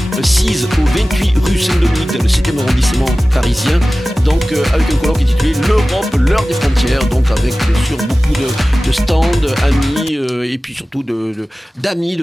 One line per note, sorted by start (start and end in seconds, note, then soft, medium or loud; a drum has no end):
0.00 10.09 F#3 medium
0.00 3.21 F#4 medium
0.12 0.18 G#3 loud
0.12 cross-stick soft
0.12 shaker medium
0.23 0.31 G#2 medium
0.23 kick loud
0.23 open hi-hat medium
0.23 shaker medium
0.36 0.45 D#1 medium
0.36 0.41 G#2 loud
0.36 finger snap medium
0.36 ride soft
0.36 shaker soft
0.48 0.52 G#2 loud
0.48 finger snap medium
0.48 open hi-hat loud
0.48 ride medium
0.61 0.71 G#2 medium
0.61 shaker medium
0.72 1.04 G#1 medium
0.72 0.80 G#1 loud
0.72 kick loud
0.72 snare loud
0.72 clap loud
0.72 ride medium
0.72 shaker medium
0.86 0.95 B3 loud
0.86 cross-stick medium
0.86 snare medium
0.86 snare soft
0.86 shaker soft
0.97 1.05 G#2 medium
0.97 open hi-hat loud
0.97 ride medium
1.11 1.18 G#1 loud
1.11 1.17 G#3 loud
1.11 finger snap medium
1.11 shaker medium
1.22 1.29 G#2 medium
1.22 kick loud
1.22 ride medium
1.22 shaker medium
1.35 1.39 G#2 loud
1.35 shaker soft
1.46 1.56 G#1 loud
1.46 1.51 G#2 loud
1.46 cross-stick medium
1.46 open hi-hat loud
1.46 ride medium
1.60 1.69 G#2 medium
1.60 shaker medium
1.70 1.78 G#1 loud
1.70 kick loud
1.70 snare loud
1.70 clap loud
1.70 ride medium
1.70 shaker medium
1.84 1.92 G#2 medium
1.84 1.94 B3 loud
1.84 snare medium
1.84 shaker soft
1.95 2.03 G#2 medium
1.95 clap soft
1.95 open hi-hat loud
1.95 ride medium
2.08 2.15 G#3 loud
2.08 cross-stick soft
2.08 shaker medium
2.20 2.28 G#2 medium
2.20 kick loud
2.20 ride medium
2.20 shaker medium
2.32 2.41 D#1 medium
2.32 2.37 G#2 loud
2.32 finger snap medium
2.32 shaker soft
2.45 2.49 G#2 loud
2.45 finger snap medium
2.45 open hi-hat loud
2.45 ride medium
2.58 2.67 G#2 medium
2.58 snare medium
2.58 shaker medium
2.69 3.01 G#1 medium
2.69 2.77 G#1 loud
2.69 kick loud
2.69 clap loud
2.69 ride medium
2.69 shaker medium
2.83 2.92 B3 loud
2.83 cross-stick medium
2.83 snare medium
2.83 shaker soft
2.94 3.01 G#2 medium
2.94 open hi-hat loud
2.94 ride medium
3.06 3.15 G#1 loud
3.06 3.13 G#3 loud
3.06 finger snap medium
3.06 snare soft
3.06 shaker medium
3.18 3.26 G#2 medium
3.18 10.09 B4 medium
3.18 kick loud
3.18 ride medium
3.18 shaker medium
3.32 3.38 D#3 medium
3.32 clap soft
3.32 shaker soft
3.43 3.53 G#1 loud
3.43 3.47 G#2 loud
3.43 cross-stick medium
3.43 open hi-hat loud
3.43 ride medium
3.57 3.66 G#2 medium
3.57 snare soft
3.57 shaker medium
3.67 3.75 G#1 loud
3.67 kick loud
3.67 snare loud
3.67 clap loud
3.67 ride medium
3.67 shaker medium
3.81 3.89 G#2 medium
3.81 3.90 B3 loud
3.81 snare medium
3.81 shaker soft
3.92 4.00 G#2 medium
3.92 open hi-hat loud
3.92 ride medium
4.05 4.12 G#3 loud
4.05 cross-stick soft
4.05 shaker medium
4.17 4.24 G#2 medium
4.17 kick loud
4.17 open hi-hat medium
4.17 shaker medium
4.30 4.38 D#1 medium
4.30 4.36 D#3 medium
4.30 finger snap medium
4.30 ride soft
4.30 shaker soft
4.41 4.46 G#2 loud
4.41 finger snap medium
4.41 open hi-hat loud
4.41 ride medium
4.55 4.64 G#2 medium
4.55 shaker medium
4.66 4.73 G#1 loud
4.66 4.98 G#1 medium
4.66 kick loud
4.66 snare loud
4.66 clap loud
4.66 ride medium
4.66 shaker medium
4.79 4.89 B3 loud
4.79 cross-stick medium
4.79 snare soft
4.79 snare medium
4.79 shaker soft
4.91 4.98 G#2 medium
4.91 open hi-hat medium
4.91 ride medium
5.04 5.12 G#1 loud
5.04 5.10 G#3 loud
5.04 finger snap medium
5.04 shaker medium
5.15 5.23 G#2 medium
5.15 kick loud
5.15 ride loud
5.15 shaker medium
5.29 5.35 D#3 medium
5.29 shaker soft
5.39 5.49 G#1 loud
5.39 5.44 G#2 loud
5.39 cross-stick medium
5.39 open hi-hat loud
5.39 ride medium
5.53 5.62 G#2 medium
5.53 shaker medium
5.64 5.72 G#1 loud
5.64 kick loud
5.64 snare loud
5.64 clap loud
5.64 ride medium
5.64 shaker medium
5.78 5.86 G#2 medium
5.78 5.87 B3 loud
5.78 snare medium
5.78 shaker soft
5.89 5.96 G#2 medium
5.89 clap soft
5.89 open hi-hat loud
5.89 ride medium
6.03 6.09 G#3 loud
6.03 cross-stick soft
6.03 shaker medium
6.13 6.21 G#2 medium
6.13 kick loud
6.13 ride medium
6.13 shaker medium
6.27 6.35 D#1 medium
6.27 6.33 D#3 medium
6.27 finger snap medium
6.27 shaker soft
6.38 6.43 G#2 loud
6.38 finger snap medium
6.38 open hi-hat loud
6.38 ride medium
6.52 6.61 G#2 medium
6.52 snare medium
6.52 shaker medium
6.62 6.95 G#1 medium
6.62 6.70 G#1 loud
6.62 kick loud
6.62 snare loud
6.62 clap loud
6.62 ride medium
6.62 shaker medium
6.76 6.85 B3 loud
6.76 cross-stick medium
6.76 snare medium
6.76 shaker soft
6.87 6.95 G#2 medium
6.87 snare medium
6.87 open hi-hat medium
6.87 ride medium
7.01 7.09 G#1 loud
7.01 7.07 G#3 loud
7.01 finger snap medium
7.01 shaker medium
7.11 7.19 G#2 medium
7.11 kick loud
7.11 ride medium
7.11 shaker medium
7.25 7.32 D#3 medium
7.25 clap soft
7.25 shaker soft
7.36 7.46 G#1 loud
7.36 7.41 G#2 loud
7.36 cross-stick medium
7.36 open hi-hat loud
7.36 ride medium
7.50 7.59 G#2 medium
7.50 snare soft
7.50 shaker medium
7.61 7.69 G#1 loud
7.61 kick loud
7.61 snare loud
7.61 clap loud
7.61 ride medium
7.61 shaker medium
7.74 7.82 G#2 loud
7.74 7.84 B3 loud
7.74 snare medium
7.74 shaker soft
7.86 7.93 G#2 medium
7.86 open hi-hat medium
7.86 ride medium
7.99 8.05 G#3 loud
7.99 cross-stick soft
7.99 shaker medium
8.10 8.18 G#2 medium
8.10 kick loud
8.10 open hi-hat medium
8.10 shaker medium
8.23 8.32 D#1 medium
8.23 8.30 D#3 medium
8.23 finger snap medium
8.23 ride soft
8.23 shaker soft
8.35 8.39 G#2 loud
8.35 finger snap medium
8.35 snare medium
8.35 open hi-hat loud
8.35 ride medium
8.42 snare medium
8.42 ride medium
8.48 8.58 G#2 medium
8.48 snare medium
8.48 ride medium
8.48 shaker medium
8.54 snare loud
8.54 ride medium
8.59 8.67 G#1 loud
8.59 8.91 G#1 medium
8.59 kick loud
8.59 snare loud
8.59 clap loud
8.59 ride medium
8.59 shaker medium
8.73 8.82 B3 loud
8.73 cross-stick medium
8.73 snare medium
8.73 snare soft
8.73 shaker soft
8.84 8.92 G#2 medium
8.84 open hi-hat medium
8.84 ride medium
8.98 9.05 G#1 loud
8.98 9.04 G#3 loud
8.98 finger snap medium
8.98 shaker medium
9.08 9.16 G#2 medium
9.08 kick loud
9.08 ride medium
9.08 shaker medium
9.22 9.28 D#3 medium
9.22 snare medium
9.22 shaker soft
9.33 9.43 G#1 loud
9.33 9.38 G#2 loud
9.33 cross-stick medium
9.33 open hi-hat loud
9.33 ride medium
9.47 9.56 G#2 medium
9.47 shaker medium
9.57 9.65 G#1 loud
9.57 kick loud
9.57 snare loud
9.57 clap loud
9.57 ride loud
9.57 shaker medium
9.71 9.79 G#2 medium
9.71 9.80 B3 loud
9.71 snare medium
9.71 shaker soft
9.82 9.90 G#2 medium
9.82 clap soft
9.82 open hi-hat loud
9.82 ride medium
9.96 10.02 G#3 loud
9.96 cross-stick soft
9.96 shaker medium